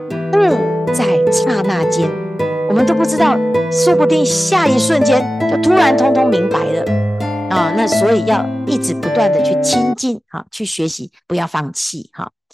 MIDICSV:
0, 0, Header, 1, 2, 480
1, 0, Start_track
1, 0, Key_signature, 1, "minor"
1, 0, Tempo, 790514
1, 68, Time_signature, 6, 3, 24, 8
1, 546, Tempo, 756620
1, 2466, Tempo, 729927
1, 5346, Tempo, 701754
1, 6468, End_track
2, 0, Start_track
2, 0, Title_t, "Nylon-string guitar"
2, 0, Program_c, 0, 24
2, 63, Note_on_c, 0, 67, 83
2, 67, Note_on_c, 0, 52, 67
2, 296, Note_off_c, 0, 67, 0
2, 309, Note_on_c, 0, 69, 75
2, 311, Note_on_c, 0, 55, 54
2, 528, Note_off_c, 0, 69, 0
2, 530, Note_on_c, 0, 71, 81
2, 535, Note_on_c, 0, 59, 58
2, 770, Note_off_c, 0, 71, 0
2, 771, Note_off_c, 0, 55, 0
2, 778, Note_on_c, 0, 55, 58
2, 780, Note_on_c, 0, 69, 80
2, 1014, Note_off_c, 0, 69, 0
2, 1017, Note_on_c, 0, 71, 84
2, 1020, Note_on_c, 0, 54, 49
2, 1132, Note_off_c, 0, 71, 0
2, 1135, Note_on_c, 0, 69, 76
2, 1251, Note_off_c, 0, 55, 0
2, 1256, Note_off_c, 0, 59, 0
2, 1258, Note_on_c, 0, 55, 53
2, 1258, Note_on_c, 0, 67, 75
2, 1265, Note_off_c, 0, 69, 0
2, 1487, Note_off_c, 0, 52, 0
2, 1494, Note_off_c, 0, 67, 0
2, 1494, Note_on_c, 0, 71, 89
2, 1499, Note_on_c, 0, 51, 67
2, 1505, Note_off_c, 0, 55, 0
2, 1507, Note_off_c, 0, 54, 0
2, 1730, Note_off_c, 0, 71, 0
2, 1745, Note_on_c, 0, 72, 89
2, 1750, Note_on_c, 0, 57, 54
2, 1978, Note_off_c, 0, 72, 0
2, 1992, Note_on_c, 0, 71, 89
2, 1994, Note_off_c, 0, 57, 0
2, 2001, Note_on_c, 0, 57, 50
2, 2005, Note_on_c, 0, 59, 59
2, 2201, Note_off_c, 0, 51, 0
2, 2212, Note_off_c, 0, 57, 0
2, 2214, Note_off_c, 0, 59, 0
2, 2216, Note_off_c, 0, 71, 0
2, 2224, Note_on_c, 0, 71, 93
2, 2229, Note_on_c, 0, 52, 69
2, 2461, Note_on_c, 0, 55, 57
2, 2708, Note_off_c, 0, 55, 0
2, 2709, Note_on_c, 0, 64, 52
2, 2716, Note_on_c, 0, 55, 52
2, 2918, Note_off_c, 0, 71, 0
2, 2924, Note_off_c, 0, 64, 0
2, 2925, Note_off_c, 0, 52, 0
2, 2927, Note_off_c, 0, 55, 0
2, 2947, Note_on_c, 0, 72, 91
2, 2950, Note_on_c, 0, 45, 75
2, 3176, Note_off_c, 0, 72, 0
2, 3181, Note_on_c, 0, 74, 85
2, 3187, Note_on_c, 0, 57, 55
2, 3299, Note_off_c, 0, 74, 0
2, 3302, Note_on_c, 0, 78, 87
2, 3426, Note_off_c, 0, 78, 0
2, 3437, Note_on_c, 0, 76, 90
2, 3442, Note_on_c, 0, 64, 60
2, 3668, Note_off_c, 0, 76, 0
2, 3678, Note_on_c, 0, 74, 93
2, 3682, Note_on_c, 0, 69, 65
2, 3919, Note_off_c, 0, 57, 0
2, 3934, Note_on_c, 0, 67, 53
2, 4027, Note_off_c, 0, 74, 0
2, 4042, Note_on_c, 0, 71, 83
2, 4156, Note_off_c, 0, 69, 0
2, 4159, Note_off_c, 0, 71, 0
2, 4163, Note_on_c, 0, 69, 60
2, 4165, Note_off_c, 0, 64, 0
2, 4166, Note_on_c, 0, 72, 93
2, 4370, Note_off_c, 0, 45, 0
2, 4389, Note_off_c, 0, 72, 0
2, 4398, Note_off_c, 0, 69, 0
2, 4399, Note_on_c, 0, 44, 75
2, 4399, Note_on_c, 0, 76, 97
2, 4403, Note_off_c, 0, 67, 0
2, 4621, Note_on_c, 0, 77, 94
2, 4623, Note_off_c, 0, 76, 0
2, 4630, Note_on_c, 0, 62, 60
2, 4854, Note_off_c, 0, 77, 0
2, 4857, Note_on_c, 0, 76, 100
2, 4858, Note_off_c, 0, 62, 0
2, 4866, Note_on_c, 0, 62, 59
2, 4868, Note_on_c, 0, 64, 59
2, 5084, Note_off_c, 0, 62, 0
2, 5084, Note_off_c, 0, 64, 0
2, 5085, Note_off_c, 0, 76, 0
2, 5090, Note_off_c, 0, 44, 0
2, 5093, Note_on_c, 0, 76, 102
2, 5102, Note_on_c, 0, 45, 75
2, 5347, Note_on_c, 0, 60, 68
2, 5588, Note_off_c, 0, 60, 0
2, 5595, Note_on_c, 0, 60, 53
2, 5598, Note_on_c, 0, 67, 59
2, 5802, Note_off_c, 0, 76, 0
2, 5811, Note_off_c, 0, 45, 0
2, 5815, Note_off_c, 0, 60, 0
2, 5816, Note_off_c, 0, 67, 0
2, 5838, Note_on_c, 0, 50, 69
2, 5841, Note_on_c, 0, 74, 102
2, 6086, Note_on_c, 0, 60, 60
2, 6295, Note_off_c, 0, 74, 0
2, 6318, Note_on_c, 0, 78, 92
2, 6326, Note_on_c, 0, 66, 59
2, 6468, Note_off_c, 0, 50, 0
2, 6468, Note_off_c, 0, 60, 0
2, 6468, Note_off_c, 0, 66, 0
2, 6468, Note_off_c, 0, 78, 0
2, 6468, End_track
0, 0, End_of_file